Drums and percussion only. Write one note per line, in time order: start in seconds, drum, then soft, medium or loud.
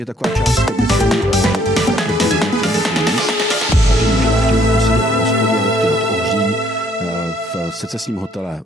0.24 kick loud
0.24 snare soft
0.24 closed hi-hat medium
0.35 closed hi-hat soft
0.46 open hi-hat loud
0.57 closed hi-hat medium
0.68 kick loud
0.68 closed hi-hat medium
0.79 closed hi-hat soft
0.79 high conga medium
0.89 snare medium
0.89 open hi-hat loud
1.00 closed hi-hat medium
1.11 kick loud
1.11 snare medium
1.11 closed hi-hat medium
1.22 closed hi-hat soft
1.33 open hi-hat loud
1.44 snare medium
1.44 closed hi-hat medium
1.55 kick loud
1.55 closed hi-hat medium
1.66 closed hi-hat soft
1.76 snare medium
1.76 open hi-hat loud
1.87 closed hi-hat medium
1.87 high conga medium
1.98 kick loud
1.98 snare medium
1.98 closed hi-hat medium
2.09 closed hi-hat soft
2.20 snare medium
2.20 open hi-hat loud
2.31 closed hi-hat medium
2.42 kick loud
2.42 snare medium
2.42 closed hi-hat medium
2.53 closed hi-hat soft
2.53 high conga medium
2.63 snare medium
2.63 open hi-hat loud
2.74 open hi-hat medium
2.85 kick loud
2.85 snare medium
2.96 snare medium
2.96 closed hi-hat soft
3.07 snare medium
3.07 open hi-hat loud
3.07 high conga medium
3.18 snare medium
3.18 closed hi-hat medium
3.29 kick loud
3.29 snare loud
3.29 closed hi-hat medium
3.29 high conga medium
3.40 snare medium
3.40 closed hi-hat soft
3.50 snare loud
3.50 open hi-hat loud
3.61 snare loud
3.72 kick loud
3.72 crash medium